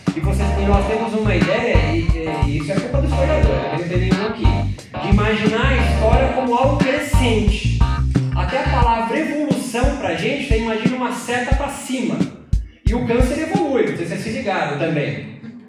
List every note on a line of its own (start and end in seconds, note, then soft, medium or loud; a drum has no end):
0.07 muted clean electric guitar stroke soft
0.07 snare medium
0.07 clap medium
0.07 closed hi-hat medium
0.23 0.40 C2 medium
0.23 muted clean electric guitar stroke medium
0.40 0.57 D2 medium
0.40 0.55 A#3 medium
0.40 0.56 D#4 medium
0.40 0.56 G4 medium
0.40 0.56 D5 medium
0.40 open hi-hat medium
0.57 0.74 C#2 loud
0.57 0.72 A#3 medium
0.57 0.72 D#4 medium
0.57 0.72 G4 medium
0.57 0.72 D5 medium
0.73 0.86 C2 loud
0.73 1.05 A#3 medium
0.73 1.05 D#4 medium
0.73 1.06 G4 medium
0.73 1.06 D5 medium
0.73 kick loud
0.73 closed hi-hat medium
1.07 open hi-hat medium
1.25 1.37 A#1 medium
1.25 muted clean electric guitar stroke soft
1.41 1.61 A#3 medium
1.41 1.58 D#4 medium
1.41 1.58 G4 medium
1.41 1.57 D5 loud
1.41 snare loud
1.41 clap medium
1.41 closed hi-hat medium
1.59 muted clean electric guitar stroke soft
1.59 muted fingered electric bass stroke soft
1.74 2.00 G1 medium
1.74 1.89 A#3 medium
1.74 1.90 D#4 medium
1.74 1.90 G4 medium
1.74 1.90 D5 medium
1.74 kick medium
1.74 open hi-hat medium
2.09 muted clean electric guitar stroke soft
2.09 kick medium
2.09 closed hi-hat loud
2.26 2.43 A#3 medium
2.26 2.43 D#4 medium
2.26 2.43 G4 medium
2.26 2.43 D5 medium
2.26 muted fingered electric bass stroke soft
2.42 2.55 A#1 medium
2.42 muted clean electric guitar stroke soft
2.42 kick medium
2.42 open hi-hat medium
2.60 muted clean electric guitar stroke soft
2.77 muted clean electric guitar stroke soft
2.77 snare loud
2.77 clap medium
2.77 closed hi-hat medium
2.93 3.10 C2 medium
2.93 muted clean electric guitar stroke soft
3.10 3.28 D2 medium
3.10 3.26 A#3 medium
3.10 3.26 D#4 medium
3.10 3.26 G4 medium
3.10 3.26 D5 medium
3.10 open hi-hat medium
3.28 3.44 C#2 medium
3.28 3.43 A#3 medium
3.28 3.43 D#4 medium
3.28 3.42 G4 medium
3.28 3.42 D5 medium
3.43 3.56 C2 loud
3.43 3.75 A#3 loud
3.43 3.75 D#4 medium
3.43 3.75 G4 loud
3.43 3.75 D5 medium
3.43 kick loud
3.43 closed hi-hat loud
3.77 open hi-hat medium
3.94 4.07 A#1 medium
3.94 muted clean electric guitar stroke soft
4.12 4.31 A#3 loud
4.12 4.27 D#4 loud
4.12 4.27 G4 loud
4.12 4.26 D5 loud
4.12 snare loud
4.12 clap loud
4.12 closed hi-hat medium
4.27 muted clean electric guitar stroke soft
4.27 muted fingered electric bass stroke soft
4.44 4.70 G1 medium
4.44 4.59 A#3 medium
4.44 4.59 D#4 medium
4.44 4.60 G4 medium
4.44 4.60 D5 medium
4.44 kick medium
4.44 open hi-hat soft
4.62 muted clean electric guitar stroke soft
4.78 muted clean electric guitar stroke soft
4.78 closed hi-hat loud
4.94 5.10 A#3 medium
4.94 5.10 D#4 medium
4.94 5.10 G4 medium
4.94 5.11 D5 medium
4.94 muted fingered electric bass stroke soft
5.11 5.25 A#1 medium
5.11 muted clean electric guitar stroke soft
5.11 kick medium
5.11 open hi-hat medium
5.27 muted clean electric guitar stroke soft
5.44 muted clean electric guitar stroke medium
5.44 snare loud
5.44 clap medium
5.44 closed hi-hat medium
5.62 5.79 C2 loud
5.62 muted clean electric guitar stroke soft
5.78 5.97 D2 medium
5.78 5.93 A#3 medium
5.78 5.94 D#4 medium
5.78 5.94 G4 medium
5.78 5.94 D5 medium
5.78 open hi-hat medium
5.95 6.09 C#2 medium
5.95 6.11 A#3 medium
5.95 6.11 D#4 medium
5.95 6.11 G4 medium
5.95 6.11 D5 medium
6.12 6.26 C2 loud
6.12 6.43 A#3 medium
6.12 6.44 D#4 medium
6.12 6.44 G4 medium
6.12 6.44 D5 medium
6.12 kick loud
6.12 closed hi-hat medium
6.47 open hi-hat medium
6.63 6.76 A#1 medium
6.63 muted clean electric guitar stroke medium
6.80 7.00 A#3 medium
6.80 6.96 D#4 loud
6.80 6.96 G4 medium
6.80 6.96 D5 loud
6.80 snare loud
6.80 clap loud
6.80 closed hi-hat medium
6.97 muted clean electric guitar stroke soft
6.97 muted fingered electric bass stroke soft
7.13 7.39 G1 medium
7.13 7.28 A#3 soft
7.13 7.29 D#4 medium
7.13 7.29 G4 medium
7.13 7.29 D5 medium
7.13 kick medium
7.13 open hi-hat medium
7.31 muted clean electric guitar stroke soft
7.47 muted clean electric guitar stroke soft
7.47 kick loud
7.47 closed hi-hat loud
7.64 7.77 A#1 medium
7.81 7.94 C2 medium
7.81 7.96 A#3 medium
7.81 7.96 D#4 medium
7.81 7.96 G4 medium
7.81 7.96 D5 medium
7.81 kick loud
7.81 open hi-hat medium
7.98 8.10 C2 medium
7.98 muted clean electric guitar stroke soft
8.15 8.27 C3 loud
8.15 muted clean electric guitar stroke soft
8.15 snare loud
8.15 clap medium
8.15 closed hi-hat medium
8.32 8.44 C2 medium
8.32 muted clean electric guitar stroke soft
8.48 8.63 A#3 medium
8.48 8.64 D#4 medium
8.48 8.64 G4 medium
8.48 8.63 D5 medium
8.48 open hi-hat medium
8.64 8.78 C#2 medium
8.64 8.80 A#3 medium
8.64 8.80 D#4 medium
8.64 8.80 G4 medium
8.64 8.80 D5 medium
8.82 kick loud
8.82 closed hi-hat medium
9.16 closed hi-hat medium
9.51 snare loud
9.51 closed hi-hat medium
9.84 kick medium
9.84 closed hi-hat medium
10.18 closed hi-hat loud
10.51 kick medium
10.51 closed hi-hat medium
10.85 snare loud
10.85 closed hi-hat medium
11.18 closed hi-hat medium
11.52 kick medium
11.52 closed hi-hat medium
11.85 closed hi-hat medium
12.20 snare loud
12.20 closed hi-hat medium
12.53 kick medium
12.53 closed hi-hat medium
12.87 kick medium
12.87 closed hi-hat medium
13.20 kick medium
13.20 closed hi-hat medium
13.54 snare medium
13.54 closed hi-hat medium
13.87 closed hi-hat medium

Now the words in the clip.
e, você, e nós temos uma ideia, e, e isso é culpa do historiador, também não tem nenhum aqui, de imaginar a história como algo crescente. Até a palavra evolução para a gente, você imagina uma seta para cima. E o câncer evolui, não sei se é se ligado também.